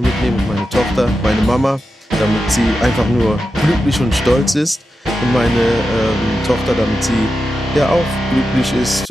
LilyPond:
<<
  \new Staff \with { instrumentName = "Distorted electric guitar" } { \clef bass \time 4/4 \key c \minor \tempo 4 = 80 <c, g,>16 <c, g,>16 <c, g,>16 r16 <des, aes,>16 <c, g,>16 <c, g,>16 <c, g,>16 <c, g,>16 r8. <aes, ees aes>8 <c, g,>16 <des, aes,>16 | <c, g,>16 <c, g,>16 <c, g,>16 r16 <des, aes,>16 <c, g,>16 <c, g,>16 <c, g,>16 <c, g,>16 r8. <aes, ees aes>8 <c, g, c>8~ | <c, g, c>1 | }
  \new Staff \with { instrumentName = "Distorted electric guitar" } { \clef bass \time 4/4 \key c \minor <c, g,>16 <c, g,>16 <c, g,>16 r16 <des, aes,>16 <c, g,>16 <c, g,>16 <c, g,>16 <c, g,>16 r8. <aes, ees aes>8 <c, g,>16 <des, aes,>16 | <c, g,>16 <c, g,>16 <c, g,>16 r16 <des, aes,>16 <c, g,>16 <c, g,>16 <c, g,>16 <c, g,>16 r8. <aes, ees aes>8 <c, g, c>8~ | <c, g, c>1 | }
  \new Staff \with { instrumentName = "Distorted electric guitar" } { \clef bass \time 4/4 \key c \minor <c, g,>16 <c, g,>16 <c, g,>16 r16 <des, aes,>16 <c, g,>16 <c, g,>16 <c, g,>16 <c, g,>16 r8. <aes, ees aes>8 <c, g,>16 <des, aes,>16 | <c, g,>16 <c, g,>16 <c, g,>16 r16 <des, aes,>16 <c, g,>16 <c, g,>16 <c, g,>16 <c, g,>16 r8. <aes, ees aes>8 <c, g, c>8~ | <c, g, c>1 | }
  \new Staff \with { instrumentName = "Picked electric bass" } { \clef bass \time 4/4 \key c \minor c,,16 c,,16 c,,16 r16 des,,16 c,,16 c,,16 c,,16 c,,16 r8. aes,,8 c,,16 des,,16 | c,,16 c,,16 c,,16 r16 des,,16 c,,16 c,,16 c,,16 c,,16 r8. aes,,8 c,,8~ | c,,1 | }
  \new DrumStaff \with { instrumentName = "Drums" } \drummode { \time 4/4 <bd cymr>16 bd16 <bd cymr>8 <cymr sn>16 bd16 <bd cymr>16 bd16 <bd cymr>8 cymr8 <cymr sn>8 <bd cymr>16 bd16 | <bd cymr>16 bd16 <bd cymr>8 <cymr sn>16 bd16 <bd cymr>16 bd16 <bd cymr>8 cymr8 <cymr sn>8 <cymc bd>8 | r4 r4 r4 r4 | }
>>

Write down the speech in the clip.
mitnehmen und meine Tochter, meine Mama, damit sie einfach nur glücklich und stolz ist und meine ähm, Tochter, damit sie ja auch glücklich ist